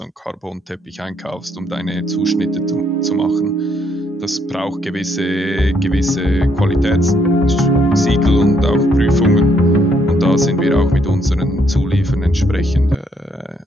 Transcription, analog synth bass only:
0, 0, Header, 1, 2, 480
1, 0, Start_track
1, 0, Key_signature, -5, "major"
1, 0, Tempo, 666667
1, 179, Time_signature, 4, 2, 24, 8
1, 9323, End_track
2, 0, Start_track
2, 0, Title_t, "Analog synth bass"
2, 0, Program_c, 0, 38
2, 4018, Note_on_c, 0, 37, 88
2, 4096, Note_off_c, 0, 37, 0
2, 4139, Note_on_c, 0, 44, 71
2, 4216, Note_off_c, 0, 44, 0
2, 4258, Note_on_c, 0, 37, 68
2, 4336, Note_off_c, 0, 37, 0
2, 4379, Note_on_c, 0, 49, 70
2, 4425, Note_off_c, 0, 49, 0
2, 4499, Note_on_c, 0, 37, 73
2, 4577, Note_off_c, 0, 37, 0
2, 4618, Note_on_c, 0, 37, 92
2, 4665, Note_off_c, 0, 37, 0
2, 4739, Note_on_c, 0, 44, 92
2, 4817, Note_off_c, 0, 44, 0
2, 4859, Note_on_c, 0, 37, 73
2, 4905, Note_off_c, 0, 37, 0
2, 4979, Note_on_c, 0, 41, 78
2, 5093, Note_off_c, 0, 41, 0
2, 5099, Note_on_c, 0, 44, 70
2, 5177, Note_off_c, 0, 44, 0
2, 5220, Note_on_c, 0, 53, 68
2, 5297, Note_off_c, 0, 53, 0
2, 5341, Note_on_c, 0, 37, 69
2, 5417, Note_off_c, 0, 37, 0
2, 5461, Note_on_c, 0, 49, 86
2, 5574, Note_off_c, 0, 49, 0
2, 5579, Note_on_c, 0, 37, 74
2, 5657, Note_off_c, 0, 37, 0
2, 5698, Note_on_c, 0, 44, 98
2, 5776, Note_off_c, 0, 44, 0
2, 5819, Note_on_c, 0, 37, 68
2, 5865, Note_off_c, 0, 37, 0
2, 5938, Note_on_c, 0, 37, 94
2, 6016, Note_off_c, 0, 37, 0
2, 6057, Note_on_c, 0, 44, 69
2, 6135, Note_off_c, 0, 44, 0
2, 6178, Note_on_c, 0, 37, 71
2, 6256, Note_off_c, 0, 37, 0
2, 6297, Note_on_c, 0, 49, 73
2, 6345, Note_off_c, 0, 49, 0
2, 6417, Note_on_c, 0, 37, 76
2, 6496, Note_off_c, 0, 37, 0
2, 6538, Note_on_c, 0, 37, 93
2, 6585, Note_off_c, 0, 37, 0
2, 6658, Note_on_c, 0, 44, 95
2, 6736, Note_off_c, 0, 44, 0
2, 6777, Note_on_c, 0, 37, 73
2, 6824, Note_off_c, 0, 37, 0
2, 6898, Note_on_c, 0, 41, 75
2, 7012, Note_off_c, 0, 41, 0
2, 7018, Note_on_c, 0, 44, 72
2, 7096, Note_off_c, 0, 44, 0
2, 7139, Note_on_c, 0, 49, 71
2, 7216, Note_off_c, 0, 49, 0
2, 7258, Note_on_c, 0, 41, 73
2, 7336, Note_off_c, 0, 41, 0
2, 7380, Note_on_c, 0, 49, 74
2, 7457, Note_off_c, 0, 49, 0
2, 7499, Note_on_c, 0, 49, 72
2, 7576, Note_off_c, 0, 49, 0
2, 7620, Note_on_c, 0, 53, 72
2, 7697, Note_off_c, 0, 53, 0
2, 7738, Note_on_c, 0, 37, 69
2, 7816, Note_off_c, 0, 37, 0
2, 7859, Note_on_c, 0, 37, 91
2, 7936, Note_off_c, 0, 37, 0
2, 7978, Note_on_c, 0, 44, 71
2, 8056, Note_off_c, 0, 44, 0
2, 8100, Note_on_c, 0, 37, 72
2, 8177, Note_off_c, 0, 37, 0
2, 8220, Note_on_c, 0, 49, 71
2, 8266, Note_off_c, 0, 49, 0
2, 8340, Note_on_c, 0, 37, 81
2, 8417, Note_off_c, 0, 37, 0
2, 8460, Note_on_c, 0, 37, 92
2, 8506, Note_off_c, 0, 37, 0
2, 8580, Note_on_c, 0, 44, 92
2, 8657, Note_off_c, 0, 44, 0
2, 8700, Note_on_c, 0, 37, 71
2, 8746, Note_off_c, 0, 37, 0
2, 8822, Note_on_c, 0, 41, 74
2, 8934, Note_off_c, 0, 41, 0
2, 8939, Note_on_c, 0, 44, 70
2, 9016, Note_off_c, 0, 44, 0
2, 9059, Note_on_c, 0, 53, 67
2, 9137, Note_off_c, 0, 53, 0
2, 9181, Note_on_c, 0, 37, 68
2, 9258, Note_off_c, 0, 37, 0
2, 9299, Note_on_c, 0, 49, 93
2, 9323, Note_off_c, 0, 49, 0
2, 9323, End_track
0, 0, End_of_file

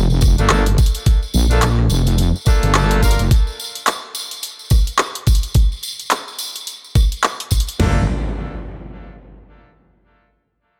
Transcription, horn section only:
0, 0, Header, 1, 2, 480
1, 0, Start_track
1, 0, Key_signature, -2, "minor"
1, 0, Tempo, 560748
1, 912, Time_signature, 4, 2, 24, 8
1, 9239, End_track
2, 0, Start_track
2, 0, Title_t, "Horn section"
2, 0, Program_c, 0, 61
2, 330, Note_on_c, 0, 57, 92
2, 330, Note_on_c, 0, 58, 91
2, 330, Note_on_c, 0, 69, 100
2, 331, Note_on_c, 0, 62, 83
2, 331, Note_on_c, 0, 65, 83
2, 555, Note_off_c, 0, 58, 0
2, 556, Note_off_c, 0, 57, 0
2, 556, Note_off_c, 0, 62, 0
2, 556, Note_off_c, 0, 65, 0
2, 556, Note_off_c, 0, 69, 0
2, 1286, Note_on_c, 0, 62, 71
2, 1287, Note_on_c, 0, 58, 76
2, 1288, Note_on_c, 0, 65, 72
2, 1289, Note_on_c, 0, 57, 79
2, 1289, Note_on_c, 0, 69, 86
2, 1413, Note_off_c, 0, 62, 0
2, 1414, Note_off_c, 0, 58, 0
2, 1414, Note_off_c, 0, 65, 0
2, 1415, Note_off_c, 0, 57, 0
2, 1415, Note_off_c, 0, 69, 0
2, 2109, Note_on_c, 0, 58, 91
2, 2109, Note_on_c, 0, 62, 83
2, 2110, Note_on_c, 0, 57, 92
2, 2110, Note_on_c, 0, 69, 100
2, 2111, Note_on_c, 0, 65, 85
2, 2321, Note_off_c, 0, 57, 0
2, 2321, Note_off_c, 0, 58, 0
2, 2321, Note_off_c, 0, 62, 0
2, 2321, Note_off_c, 0, 69, 0
2, 2322, Note_off_c, 0, 65, 0
2, 2351, Note_on_c, 0, 57, 93
2, 2351, Note_on_c, 0, 69, 102
2, 2352, Note_on_c, 0, 58, 94
2, 2352, Note_on_c, 0, 62, 85
2, 2352, Note_on_c, 0, 65, 85
2, 2567, Note_off_c, 0, 57, 0
2, 2567, Note_off_c, 0, 69, 0
2, 2568, Note_off_c, 0, 58, 0
2, 2568, Note_off_c, 0, 62, 0
2, 2568, Note_off_c, 0, 65, 0
2, 2591, Note_on_c, 0, 70, 98
2, 2592, Note_on_c, 0, 58, 88
2, 2593, Note_on_c, 0, 65, 82
2, 2594, Note_on_c, 0, 62, 83
2, 2751, Note_off_c, 0, 58, 0
2, 2751, Note_off_c, 0, 65, 0
2, 2751, Note_off_c, 0, 70, 0
2, 2752, Note_off_c, 0, 62, 0
2, 6672, Note_on_c, 0, 57, 85
2, 6672, Note_on_c, 0, 58, 84
2, 6672, Note_on_c, 0, 69, 93
2, 6673, Note_on_c, 0, 62, 76
2, 6673, Note_on_c, 0, 65, 79
2, 6858, Note_off_c, 0, 58, 0
2, 6859, Note_off_c, 0, 57, 0
2, 6859, Note_off_c, 0, 62, 0
2, 6859, Note_off_c, 0, 65, 0
2, 6859, Note_off_c, 0, 69, 0
2, 9239, End_track
0, 0, End_of_file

